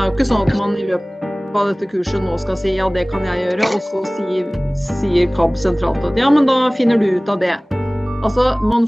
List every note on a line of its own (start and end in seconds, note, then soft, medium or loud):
0.00 0.48 G1 loud
0.00 0.23 G2 medium
0.00 0.23 D#3 medium
0.00 0.23 A#3 medium
0.00 0.23 D4 medium
0.00 0.23 G4 medium
0.00 0.13 A#4 medium
0.16 0.28 G4 medium
0.29 1.13 G2 loud
0.29 1.13 D#3 medium
0.29 1.13 A#3 medium
0.29 1.13 D4 medium
0.29 1.13 G4 loud
0.29 0.62 C5 medium
0.64 0.84 A#4 loud
0.86 0.99 C5 medium
1.00 1.32 D5 medium
1.21 1.85 G2 medium
1.21 1.86 D#3 medium
1.21 1.86 A#3 medium
1.21 1.86 D4 medium
1.21 1.86 G4 loud
2.06 3.30 G1 loud
2.06 2.90 G3 medium
2.06 2.90 A#3 medium
2.06 2.90 D4 medium
2.06 2.90 A4 loud
2.41 2.73 D5 medium
2.78 2.97 C5 medium
2.98 3.11 A#4 medium
3.11 3.96 G3 loud
3.11 3.96 A#3 medium
3.11 3.96 D4 medium
3.11 3.96 A4 loud
3.11 3.43 D5 medium
3.46 3.66 C5 medium
3.71 3.82 D5 medium
3.83 4.85 D5 medium
4.03 4.68 G3 medium
4.03 4.68 A#3 medium
4.03 4.68 D4 medium
4.03 4.68 A4 loud
4.54 4.84 F#1 loud
4.88 6.12 G1 loud
4.88 5.88 G2 medium
4.88 5.88 D#3 medium
4.88 5.88 A#3 medium
4.88 5.88 D4 medium
4.88 5.88 G4 medium
5.23 5.55 C5 medium
5.60 5.79 A#4 medium
5.81 5.93 G4 medium
5.94 6.78 G2 medium
5.94 6.78 D#3 medium
5.94 6.78 A#3 medium
5.94 6.78 D4 medium
5.94 6.78 G4 loud
5.94 6.27 C5 medium
6.30 6.49 A#4 loud
6.52 6.64 C5 medium
6.67 6.98 D5 medium
6.86 7.50 G2 medium
6.86 7.50 D#3 medium
6.86 7.50 A#3 medium
6.86 7.50 D4 medium
6.86 7.51 G4 loud
7.71 8.72 G1 loud
7.71 8.54 G3 medium
7.71 8.55 A#3 medium
7.71 8.55 D4 medium
7.71 8.55 A4 loud
8.06 8.38 D6 medium
8.43 8.62 C6 medium
8.64 8.72 A#5 medium